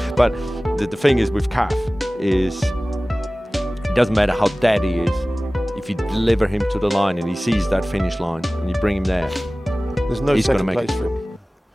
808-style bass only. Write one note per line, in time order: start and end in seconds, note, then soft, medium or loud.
0.00 0.10 B1 medium
0.17 0.65 E1 loud
1.09 1.97 B1 medium
2.62 3.10 B1 loud
3.54 4.72 F#1 medium
4.76 5.00 B1 medium
5.07 5.55 C2 loud
5.99 6.87 G1 medium
7.52 8.00 G1 loud
8.44 9.62 D2 medium
9.67 9.90 B1 medium
9.97 10.45 E1 loud
10.89 11.18 B1 medium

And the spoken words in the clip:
but the, the thing is with Cav is it doesn't matter how dead he is. If you deliver him to the line and he sees that finish line and you bring him there, There's no He's second make place it. for him.